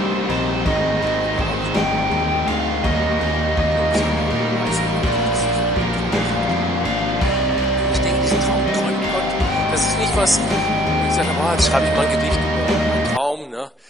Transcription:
Already playing: G2 C3 G3 C4 D#4 C5
0.28 A#1 G3 C4 D#4 C5, ride
0.64 G#1 G#2 D#3 G#3 C4 D#4 D#5, kick, ride
1.02 G#1 G#2 D#3 G#3 C4 D#4, ride
1.38 G#1 G#2 D#3 G#3 C4 D#4 C5, kick, ride
1.74 G#1 G#2 D#3 G#3 C4 D#4 G5, snare, ride
2.10 D#2 G#2 D#3 G#3 C4 D#4, ride
2.46 D2 G#3 C4 D#4 F5, ride
2.83 D#2 D#3 G3 A#3 D#4 D#5, kick, ride
3.20 D#2 D#3 G3 A#3 D#4, ride
3.57 D#2 D#3 G3 A#3 D#5, kick, ride
3.61 D#4
3.92 D#2 D#3 G3 A#3 D#4 A#4, snare, ride
4.29 A#2 D#3 G3 A#3 D#4, ride
4.65 A1 G3 A#3 D#4 A#4, ride
5.02 A#1 A#2 D3 F3 A#3 D4 D5, kick, ride
5.38 A#1 A#2 F3 A#3 D4, ride
5.76 A#1 A#2 D3 F3 A#3 D4 A#4, kick, ride
6.11 A#1 A#2 D3 F3 A#3 D4 F5, snare, ride
6.47 F2 A#2 D3 F3 A#3 D4, ride
6.83 G#1 F3 A#3 D4 F5, ride
7.20 C2 C3 G3 C4 D#4 D5, kick, crash
7.56 C2 C3 G3 C4 D#4, ride
7.93 C2 C3 G3 C4 D#4 D5, kick, ride
8.28 C2 C3 G3 C4 D#4, snare, ride
8.66 G2 C3 G3 C4 D#4 D#5, ride
9.02 G1 G3 C4 D#4 F5, ride
9.39 G#1 G#2 D#3 G#3 C4 D#4 G5, kick, ride
9.76 G#1 G#2 D#3 G#3 C4 D#4, ride
10.11 G#1 G#2 D#3 G#3 C4 D#4 F5, kick, ride
10.48 G#1 G#2 D#3 G#3 C4 D#4 G5, snare, ride
10.84 D#2 G#2 D#3 G#3 C4 D#4, ride
11.21 F2 G#3 C4 D#4 F5, ride
11.57 D#2 D#3 G3 A#3 D#4 D#5, kick, ride
11.93 D#2 D#3 G3 A#3 D#4, ride
12.30 D#2 D#3 G3 A#3 D#4 D#5, kick, ride
12.66 D#2 D#3 G3 A#3 D#4 D#5, snare, ride
13.02 A#2 D#3 G3 A#3 D#4, ride

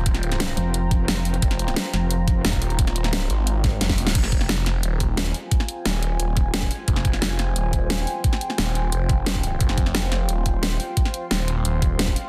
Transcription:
Already playing: D#1 F4 C5 G5 A#5
0.06 kick, closed hi-hat
0.14 snare, closed hi-hat
0.23 closed hi-hat
0.32 snare, closed hi-hat
0.40 snare, closed hi-hat
0.57 F1, closed hi-hat
0.74 closed hi-hat
0.91 kick, closed hi-hat
1.08 F1, snare, closed hi-hat
1.17 closed hi-hat
1.25 open hi-hat
1.34 closed hi-hat
1.42 F1, kick, closed hi-hat
1.51 snare, closed hi-hat
1.59 closed hi-hat
1.68 snare, closed hi-hat
1.76 snare, closed hi-hat
1.93 F1, snare, closed hi-hat
2.11 closed hi-hat
2.28 kick, closed hi-hat
2.45 D#1, snare, closed hi-hat
2.53 kick, closed hi-hat
2.62 open hi-hat
2.70 closed hi-hat
2.79 kick, closed hi-hat
2.87 snare, closed hi-hat
2.96 closed hi-hat
3.04 D1, snare, closed hi-hat
3.13 snare, closed hi-hat
3.30 G#1, closed hi-hat
3.47 closed hi-hat
3.64 kick, snare, closed hi-hat
3.81 F1, snare, closed hi-hat
3.90 kick, snare, closed hi-hat
3.98 open hi-hat
4.07 snare, closed hi-hat
4.15 F1 F4 C5 G5 G#5, kick, closed hi-hat, crash
4.24 snare
4.32 kick, closed hi-hat
4.41 snare
4.49 F1, snare, closed hi-hat
4.66 snare, closed hi-hat
4.83 D#1, closed hi-hat
5.00 kick, closed hi-hat
5.17 snare, closed hi-hat
5.26 closed hi-hat
5.34 open hi-hat
5.51 kick, closed hi-hat
5.60 snare
5.68 closed hi-hat
5.86 D#1, snare, closed hi-hat
6.03 closed hi-hat
6.20 D#1, closed hi-hat
6.37 kick, closed hi-hat
6.54 snare, closed hi-hat
6.62 kick, closed hi-hat
6.71 open hi-hat
6.88 F1, kick, closed hi-hat
6.96 snare
7.05 kick, closed hi-hat
7.13 snare
7.22 F1, snare, closed hi-hat
7.39 snare, closed hi-hat
7.56 D#1, closed hi-hat
7.73 kick, closed hi-hat
7.90 snare, closed hi-hat
7.99 closed hi-hat
8.07 open hi-hat
8.24 kick, closed hi-hat
8.33 snare
8.41 closed hi-hat
8.50 snare
8.58 D#1, snare, closed hi-hat
8.75 closed hi-hat
8.92 F1, closed hi-hat
9.09 kick, closed hi-hat
9.26 snare, closed hi-hat
9.35 kick, closed hi-hat
9.43 open hi-hat
9.61 F1 C6, kick, closed hi-hat
9.69 snare
9.78 kick, closed hi-hat
9.86 snare
9.95 F1, snare, closed hi-hat
10.12 snare, closed hi-hat
10.29 D#1, closed hi-hat
10.46 kick, closed hi-hat
10.63 snare, closed hi-hat
10.71 closed hi-hat
10.80 open hi-hat
10.97 kick, closed hi-hat
11.05 snare
11.14 closed hi-hat
11.31 D#1, snare, closed hi-hat
11.48 closed hi-hat
11.65 D#1, closed hi-hat
11.82 kick, closed hi-hat
11.99 snare, closed hi-hat
12.08 kick, closed hi-hat
12.16 open hi-hat

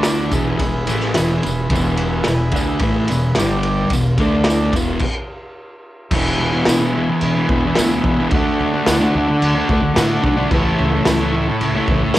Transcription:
Already playing: D2 D3 A3 D4 A4 D5
0.03 snare, ride, tambourine
0.31 E1 E2 B2 E3 E4 G#4, kick, ride, tambourine
0.35 B4
0.59 E1 E2 B2, kick, ride, tambourine
0.87 A1 A2 E3 A3, ride, tambourine
1.00 snare
1.14 E1 E2 B2 E3, snare, ride, tambourine
1.43 E1 E2 B2, ride, tambourine
1.70 E1 E2 B2 E3, kick, ride
1.75 tambourine
1.97 ride
2.24 E1 E2 B2, snare, ride, tambourine
2.52 D2 D3 A3 D4, kick, ride
2.56 tambourine
2.79 A1 A2 E3 A3, kick, ride, tambourine
3.08 E1 E2 B2, ride, tambourine
3.35 G1 G2 D3 G3 D4 G4 D5, snare, ride
3.39 tambourine
3.63 ride
3.90 E1 E2 B2, kick, ride, tambourine
4.18 D2 D3 A3 D4 A4 D5, kick, ride, tambourine
4.44 snare, ride
4.50 tambourine
4.73 E1 E2 B2 E3, kick, ride, tambourine
4.99 kick, crash
6.11 E1 E2 B2 E4 G#4, kick, crash
6.15 E3 B4
6.38 E1
6.52 B2 E3
6.65 E1, snare, tambourine, crash
6.80 E2 B2 E3
6.94 E2 B2 E3
7.10 muted distorted electric guitar stroke
7.21 E1, crash
7.35 B2 E3
7.49 E1 E2 B2 E3, kick
7.65 muted distorted electric guitar stroke
7.75 D2 E2 B2, snare, tambourine, crash
7.80 E3
8.03 E1 E2 B2, kick
8.08 E3
8.19 B2 E3
8.31 D2 D3 A3 F#4 A4, kick, crash
8.35 D4 D5
8.60 D2
8.73 A3 D4
8.87 D2, snare, tambourine, crash
9.00 D3 A3 D4
9.15 D2 D3 A3 D4
9.29 muted distorted electric guitar stroke
9.42 D2, crash
9.55 A3 D4
9.68 D2 D3 A3 D4, kick
9.83 muted distorted electric guitar stroke
9.95 A2 D3 A3 D4, snare, tambourine, crash
10.23 B1 D3 A3 D4, kick
10.38 A3 D4
10.51 C#2 A2 E3 A3 E4 A4, kick, crash
10.56 C#5
10.78 C#2
10.92 E3 A3
11.05 C#2, snare, tambourine, crash
11.20 A2 E3 A3
11.33 A2 E3 A3
11.49 muted distorted electric guitar stroke
11.61 C#2, crash
11.75 E3 A3
11.88 C#2 A2 E3, kick
11.93 A3
12.03 muted distorted electric guitar stroke
12.14 B2, snare, crash

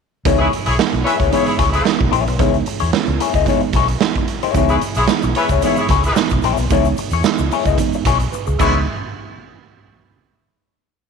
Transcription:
0.25 C#2 E3 G#3 B3 D#4 E4 G#4 C#5, kick, closed hi-hat
0.39 E4 G#4 B4
0.53 closed hi-hat
0.65 B1 E4 G#4 C#5, muted clean electric guitar stroke, closed hi-hat
0.79 E3 G#3 B3 D#4, muted clean electric guitar stroke, snare
0.93 B1, muted clean electric guitar stroke, closed hi-hat
1.04 B3 E4 G#4 B4 C#5 E5, closed hi-hat
1.19 C#2 B3 E4 G#4 C#5, kick, closed hi-hat
1.32 E3 G#3 B3 D#4 E4 G#4 C#5, closed hi-hat
1.46 E4 G#4 C#5, muted clean electric guitar stroke, closed hi-hat
1.58 C#2 B3 E4 G#4 C#5, kick, snare, closed hi-hat
1.72 E4 G#4 B4, muted clean electric guitar stroke, closed hi-hat
1.85 E3 G#3 B3 D#4, snare
1.99 B1, muted clean electric guitar stroke, kick
2.11 A#1 B3 E4 G#4 C#5, closed hi-hat
2.26 B1, muted clean electric guitar stroke, closed hi-hat
2.39 C#2 E3 G#3 B3 D#4 E4 G#4 C#5, kick, closed hi-hat
2.54 closed hi-hat
2.66 muted clean electric guitar stroke, closed hi-hat
2.79 E2 B3 E4 G#4 C#5, closed hi-hat
2.92 E3 G#3 B3 C#4, muted clean electric guitar stroke, snare
3.06 C#2, muted clean electric guitar stroke, closed hi-hat
3.20 B3 E4 G#4 C#5, closed hi-hat
3.34 C#2 B3 E4 G#4 D#5, kick, closed hi-hat
3.46 E3 G#3 B3 D#4 E4 G#4 C#5, kick, closed hi-hat
3.60 muted clean electric guitar stroke, closed hi-hat
3.73 B1 B3 E4 G#4 C#5, kick, snare, closed hi-hat
3.88 muted clean electric guitar stroke, closed hi-hat
4.00 E3 G#3 B3 D#4, muted clean electric guitar stroke, snare
4.15 muted clean electric guitar stroke, kick, closed hi-hat
4.28 closed hi-hat
4.43 B3 E4 G#4 C#5, closed hi-hat
4.54 C#2 E3 G#3 B3 D#4 E4 G#4 C#5, kick, closed hi-hat, shaker
4.68 E4 G#4 B4, closed hi-hat, shaker
4.81 closed hi-hat, shaker
4.95 B1 E4 G#4 C#5, muted clean electric guitar stroke, closed hi-hat, shaker
5.08 E3 G#3 B3 D#4, muted clean electric guitar stroke, snare, shaker
5.22 B1, muted clean electric guitar stroke, closed hi-hat, shaker
5.35 B3 E4 G#4 B4 C#5 E5, closed hi-hat
5.49 C#2 B3 E4 G#4 C#5, kick, closed hi-hat, shaker
5.62 E3 G#3 B3 D#4 E4 G#4 C#5, closed hi-hat, shaker
5.76 E4 G#4 C#5, muted clean electric guitar stroke, closed hi-hat, shaker
5.88 C#2 B3 E4 G#4 C#5, kick, snare, closed hi-hat, shaker
6.04 E4 G#4 B4, closed hi-hat, shaker
6.16 E3 G#3 B3 D#4, snare, shaker
6.30 B1, muted clean electric guitar stroke, kick, closed hi-hat, shaker
6.42 A#1 B3 E4 G#4 C#5, closed hi-hat, shaker
6.57 B1, muted clean electric guitar stroke, closed hi-hat, shaker
6.70 C#2 E3 G#3 B3 D#4 E4 G#4 C#5, kick, closed hi-hat, shaker
6.84 closed hi-hat, shaker
6.97 muted clean electric guitar stroke, closed hi-hat, shaker
7.11 E2 B3 E4 G#4 C#5, closed hi-hat, shaker
7.24 E3 G#3 B3 D#4, snare, shaker
7.38 C#2, muted clean electric guitar stroke, closed hi-hat, shaker
7.51 B3 E4 G#4 C#5, open hi-hat, shaker
7.65 C#2 B3 E4 G#4 D#5, kick, closed hi-hat, shaker
7.78 E3 G#3 B3 D#4, muted clean electric guitar stroke, kick, closed hi-hat, shaker
7.92 muted clean electric guitar stroke, closed hi-hat, shaker
8.05 B1 B3 E4 G#4 C#5, kick, snare, closed hi-hat, shaker
8.20 muted clean electric guitar stroke, closed hi-hat, shaker
8.32 B4, muted clean electric guitar stroke, shaker
8.47 C#2 G#4, muted clean electric guitar stroke, shaker
8.59 C#2 E3 G#3 B3 D#4 E4 G#4 B4 C#5, kick, crash, shaker

